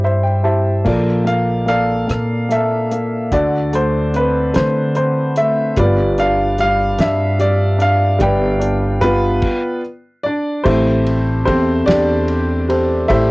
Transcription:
0.00 0.82 G2 medium
0.00 0.81 G3 medium
0.00 0.43 E4 soft
0.00 0.44 G4 soft
0.00 0.05 C5 soft
0.00 0.04 E5 medium
0.00 0.23 E5 medium
0.05 0.42 C5 medium
0.23 0.43 G5 medium
0.43 0.84 E4 soft
0.43 0.84 G4 soft
0.43 0.84 C5 soft
0.43 0.87 E5 medium
0.43 0.82 A5 soft
0.84 2.05 A#1 medium
0.84 1.23 A#3 medium
0.84 2.05 F4 soft
0.84 1.67 A4 soft
0.84 1.24 D5 medium
0.84 kick medium
0.84 crash medium
1.25 1.65 A#3 soft
1.25 1.67 F5 medium
1.25 closed hi-hat soft
1.66 2.06 A#3 soft
1.66 2.50 A4 medium
1.66 2.87 D5 medium
1.66 2.46 F5 medium
1.66 closed hi-hat soft
2.07 3.28 A#2 medium
2.07 2.47 A#3 soft
2.07 cross-stick medium
2.07 closed hi-hat medium
2.49 2.90 A#3 soft
2.49 3.28 A4 medium
2.49 3.35 E5 medium
2.49 closed hi-hat soft
2.91 3.31 A#3 soft
2.91 closed hi-hat medium
3.32 4.51 D2 medium
3.32 5.73 D3 medium
3.32 4.51 F#4 medium
3.32 4.51 A4 soft
3.32 3.75 D5 medium
3.32 kick medium
3.32 closed hi-hat medium
3.73 4.52 A3 medium
3.73 4.16 C5 medium
3.73 closed hi-hat soft
4.14 4.94 C4 soft
4.14 4.57 B4 medium
4.14 closed hi-hat soft
4.54 5.73 D3 medium
4.54 5.36 A3 soft
4.54 4.95 C5 medium
4.54 snare medium
4.54 closed hi-hat medium
4.95 5.74 C4 soft
4.95 5.38 C5 medium
4.95 closed hi-hat soft
5.36 5.76 A3 soft
5.36 5.75 E5 medium
5.36 closed hi-hat soft
5.76 6.95 G1 loud
5.76 6.57 G3 medium
5.76 6.96 F4 medium
5.76 6.96 B4 medium
5.76 6.20 D5 medium
5.76 kick medium
5.76 closed hi-hat medium
6.18 6.97 D4 medium
6.18 6.56 F5 medium
6.18 closed hi-hat soft
6.58 7.38 G3 soft
6.58 7.01 F5 medium
6.58 closed hi-hat soft
6.98 8.16 G2 medium
6.98 7.77 D4 medium
6.98 7.41 E5 medium
6.98 snare medium
6.98 closed hi-hat medium
7.39 8.17 G3 soft
7.39 7.82 D5 medium
7.39 closed hi-hat soft
7.78 8.58 D4 medium
7.78 8.22 F5 medium
7.78 closed hi-hat soft
8.19 9.39 G1 loud
8.19 8.99 G3 medium
8.19 9.00 B4 medium
8.19 9.81 D5 medium
8.19 9.80 G5 medium
8.19 kick medium
8.19 closed hi-hat medium
8.60 9.39 D4 medium
8.60 closed hi-hat soft
9.01 9.41 G3 medium
9.01 9.81 B3 medium
9.01 9.80 F4 medium
9.01 9.79 B4 loud
9.01 kick medium
9.01 closed hi-hat soft
9.42 kick medium
9.42 crash medium
10.23 10.64 D4 medium
10.23 10.66 D5 medium
10.64 11.43 A1 medium
10.64 13.05 A3 medium
10.64 11.43 C4 medium
10.64 11.43 E4 medium
10.64 11.43 G4 medium
10.64 11.44 C5 medium
10.64 kick medium
10.64 crash medium
11.06 ride soft
11.45 11.86 E2 medium
11.45 11.86 C4 medium
11.45 11.86 G4 soft
11.45 12.26 A4 soft
11.45 11.88 C5 medium
11.45 kick medium
11.45 ride medium
11.86 13.05 E2 medium
11.86 13.05 D4 medium
11.86 12.67 G4 medium
11.86 13.05 D5 medium
11.86 snare medium
11.86 ride medium
12.28 ride soft
12.68 13.09 G4 soft
12.68 13.31 A4 soft
12.68 13.09 C5 medium
12.68 ride medium
13.08 13.31 A1 medium
13.08 13.31 A3 medium
13.08 13.31 E4 medium
13.08 13.31 G4 medium
13.08 13.31 C5 medium
13.08 13.31 E5 medium
13.08 kick medium
13.08 ride medium

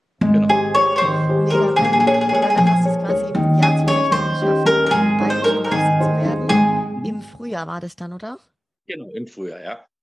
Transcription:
0.21 0.73 G#1 medium
0.21 0.74 G#3 medium
0.49 0.75 G4 soft
0.49 0.74 G#4 medium
0.49 0.75 G#4 soft
0.49 0.76 C5 soft
0.75 1.19 G4 soft
0.75 1.19 G#4 soft
0.75 1.19 C5 soft
0.75 0.93 C#5 medium
0.96 1.49 C5 medium
0.96 1.02 C#5 medium
1.02 1.36 G#1 medium
1.02 1.53 D#3 medium
1.29 1.53 G4 soft
1.29 1.54 G#4 soft
1.29 1.54 C5 soft
1.50 1.71 D#2 medium
1.50 1.74 G4 soft
1.50 1.58 A#4 medium
1.55 1.75 G#4 soft
1.55 1.75 C5 soft
1.76 2.30 A#1 medium
1.76 1.83 G#4 medium
1.81 2.31 A#3 medium
1.81 1.92 G#4 soft
1.93 1.99 G#4 soft
2.00 2.06 G#4 soft
2.06 2.31 G#4 soft
2.06 2.13 G#4 medium
2.06 2.31 A#4 soft
2.06 2.32 C#5 soft
2.14 2.20 G#4 soft
2.21 2.28 G#4 soft
2.29 2.33 G#4 soft
2.29 2.74 G#4 soft
2.29 2.74 A#4 soft
2.29 2.74 C#5 soft
2.35 2.41 G#4 soft
2.42 2.49 G#4 soft
2.50 2.56 G#4 soft
2.56 2.91 A#1 medium
2.56 3.07 F3 medium
2.56 2.65 G#4 medium
2.67 2.74 G#4 medium
2.84 3.07 G#4 soft
2.84 3.07 A#4 soft
2.84 3.08 C#5 medium
3.08 3.26 D2 medium
3.08 3.29 G#4 soft
3.08 3.29 A#4 soft
3.08 3.30 C#5 soft
3.35 3.86 D#2 loud
3.35 3.86 D#3 medium
3.62 3.85 C#4 soft
3.62 3.86 D#4 soft
3.62 3.86 G#4 soft
3.62 3.69 G#4 medium
3.87 4.08 C#4 soft
3.87 4.08 D#4 soft
3.87 4.08 G#4 medium
3.87 4.12 C#5 medium
4.11 4.47 D#2 medium
4.11 4.65 D#3 soft
4.11 4.66 C5 medium
4.41 4.65 C#4 soft
4.41 4.66 D#4 soft
4.41 4.66 G4 soft
4.65 4.83 D#2 medium
4.65 4.87 C#4 soft
4.65 4.88 D#4 soft
4.65 4.88 G4 soft
4.65 4.84 A#4 medium
4.86 4.93 A#4 medium
4.91 5.43 G#1 medium
4.91 5.45 G#3 medium
4.91 5.29 G#4 medium
5.20 5.45 D#4 soft
5.20 5.45 G#4 soft
5.20 5.45 C5 soft
5.30 5.43 C5 medium
5.44 5.89 D#4 soft
5.44 5.89 G#4 soft
5.44 5.50 A#4 medium
5.44 5.89 C5 soft
5.64 5.71 A#4 soft
5.71 6.06 G#1 medium
5.71 6.23 D#3 soft
5.71 6.47 G#4 medium
6.00 6.23 D#4 soft
6.00 6.24 G#4 soft
6.00 6.24 C5 soft
6.25 6.41 D#2 medium
6.25 6.45 D#4 soft
6.25 6.46 G#4 soft
6.25 6.46 C5 soft
6.49 6.76 G#1 medium
6.49 6.75 G#2 soft
6.49 6.76 D#3 soft
6.49 6.76 G#3 soft
6.49 6.76 C4 soft
6.49 6.76 D#4 soft
6.49 6.75 G#4 medium

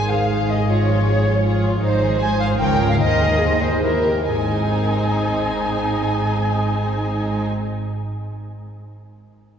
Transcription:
0.00 1.78 G#1 soft
0.00 0.67 G#2 soft
0.00 1.78 G#2 soft
0.00 0.70 D#3 soft
0.00 1.05 G#3 soft
0.00 0.11 D#4 soft
0.00 0.64 G#4 soft
0.00 0.11 C5 soft
0.00 0.11 G#5 medium
0.09 0.49 D#4 soft
0.09 0.30 G#4 soft
0.09 0.51 F5 medium
0.09 0.49 F5 soft
0.30 1.42 G#4 soft
0.30 0.48 C5 soft
0.49 0.70 D#4 soft
0.49 0.66 G#4 soft
0.49 0.67 D#5 soft
0.49 0.69 D#5 soft
0.67 1.80 G#2 soft
0.67 1.05 F4 soft
0.67 0.85 G#4 soft
0.67 1.61 C#5 medium
0.67 1.64 C#5 soft
0.88 1.84 F3 soft
0.88 1.07 F4 soft
1.06 2.19 G#3 soft
1.06 1.44 G#4 soft
1.06 1.26 G#4 soft
1.26 1.61 F4 soft
1.26 1.45 F4 soft
1.44 1.81 F4 soft
1.44 2.61 G#4 soft
1.44 1.62 G#4 soft
1.63 1.83 F4 soft
1.63 1.82 F4 soft
1.81 2.57 G#1 medium
1.81 2.57 G#2 medium
1.81 2.60 G#2 soft
1.81 2.19 D#4 soft
1.81 2.18 C5 medium
1.81 2.00 C5 soft
2.01 2.61 D#3 soft
2.01 2.20 G#4 soft
2.20 2.61 G#3 soft
2.20 2.59 C5 medium
2.20 2.40 C5 soft
2.20 2.40 G#5 medium
2.20 2.39 G#5 medium
2.39 2.60 D#4 soft
2.39 2.59 G#4 soft
2.39 2.45 F5 medium
2.39 2.49 F5 medium
2.58 2.99 C#2 medium
2.58 3.00 C#3 medium
2.58 2.97 A#4 medium
2.58 2.78 C#5 soft
2.58 2.65 G5 medium
2.58 2.89 G5 medium
2.78 3.00 F4 soft
2.78 2.99 A#4 soft
2.78 3.01 A#4 soft
2.88 2.93 F5 medium
2.88 2.95 F5 medium
2.98 4.05 D#2 medium
2.98 4.06 D#2 medium
2.98 3.81 D#3 medium
2.98 3.39 A#4 medium
2.98 3.19 C5 medium
2.98 3.63 D#5 medium
2.98 3.61 D#5 medium
3.19 3.85 G#3 soft
3.19 3.40 G#4 soft
3.40 4.39 D#4 soft
3.40 3.83 G#4 medium
3.40 3.61 C5 soft
3.59 3.82 G#4 soft
3.59 3.85 C5 soft
3.59 3.84 C5 medium
3.59 3.70 C5 medium
3.82 4.29 D#3 soft
3.82 4.03 E4 soft
3.82 4.05 G4 medium
3.82 4.27 A#4 medium
3.82 4.25 A#4 medium
4.04 4.29 E4 soft
4.04 4.28 G4 soft
4.25 7.46 G#1 soft
4.25 8.17 G#2 soft
4.25 7.46 G#2 soft
4.25 7.45 C4 soft
4.25 7.45 D#4 soft
4.25 7.43 G#4 medium
4.25 7.46 G#5 soft
4.34 7.78 G#3 soft
4.41 7.59 D#4 soft
4.48 7.66 C5 soft
4.55 7.73 D#5 soft

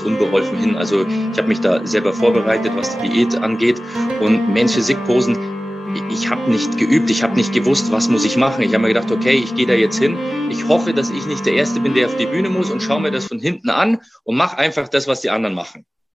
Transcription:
0.00 2.03 G2 medium
0.00 2.03 D3 medium
0.07 0.25 C4 medium
0.24 0.37 D4 medium
0.38 0.54 C4 medium
0.54 0.72 A#3 medium
0.70 0.86 A3 medium
0.87 1.02 G3 medium
1.02 1.29 A3 medium
1.27 1.30 A#3 medium
1.27 1.33 A#3 medium
1.32 1.35 A3 medium
1.32 1.51 A3 medium
1.50 1.89 A#3 medium
2.03 5.86 G2 medium
2.03 5.86 D3 medium
2.16 2.34 A3 medium
2.16 2.36 A3 medium
2.33 2.50 G3 medium
2.48 2.65 A3 medium
2.48 2.66 A3 medium
2.63 2.81 A#3 medium
2.63 2.82 A#3 medium
2.80 2.96 C4 medium
2.80 2.99 C4 medium
2.97 3.58 A#3 medium
2.97 3.59 A#3 medium
3.94 4.08 A#3 medium
3.94 4.09 A#3 medium
4.09 4.16 C4 medium
4.09 4.26 C4 medium
4.25 4.55 A#3 medium
4.25 4.58 A#3 medium
4.56 4.73 A3 medium
4.56 4.75 A3 medium
4.72 4.86 G3 medium
4.72 4.88 G3 medium
4.87 5.64 G3 medium
4.87 5.65 G3 medium
5.85 9.66 G2 medium
5.85 9.66 D3 medium
5.85 6.10 G3 medium
6.09 6.19 A3 medium
6.17 6.36 A#3 medium
6.35 6.51 C4 medium
6.50 6.67 D4 medium
6.65 6.80 A#3 medium
6.81 7.07 A#3 medium
7.05 7.15 A3 medium
7.13 7.29 A#3 medium
7.29 7.79 G3 medium
7.78 8.11 A#3 medium
8.09 8.26 D4 medium
8.25 8.56 C4 medium
8.57 8.72 A#3 medium
8.71 9.02 G3 medium
9.02 9.19 A3 medium
9.18 9.48 A#3 medium
9.48 9.64 A#3 medium
9.66 13.28 G2 medium
9.66 13.28 D3 medium
9.66 9.88 G3 medium
9.91 9.99 A3 medium
9.98 10.13 A#3 medium
10.13 10.32 C4 medium
10.30 10.49 D4 medium
10.47 10.62 A#3 medium
10.62 10.84 A#3 medium
10.85 10.92 A3 medium
10.93 11.10 A#3 medium
11.09 11.57 G3 medium
11.55 11.89 A#3 medium
11.87 12.03 D4 medium
12.03 12.37 C4 medium
12.35 12.50 A#3 medium
12.51 12.82 G3 medium
12.80 12.98 A3 medium
12.97 13.28 G3 medium

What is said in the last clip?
unbeholfen hin. Also ich habe mich da selber vorbereitet, was die Diät angeht und Men's Physikposen. Ich habe nicht geübt, ich habe nicht gewusst, was muss ich machen. Ich habe mir gedacht, okay, ich gehe da jetzt hin. Ich hoffe, dass ich nicht der Erste bin, der auf die Bühne muss und schaue mir das von hinten an und mache einfach das, was die anderen machen.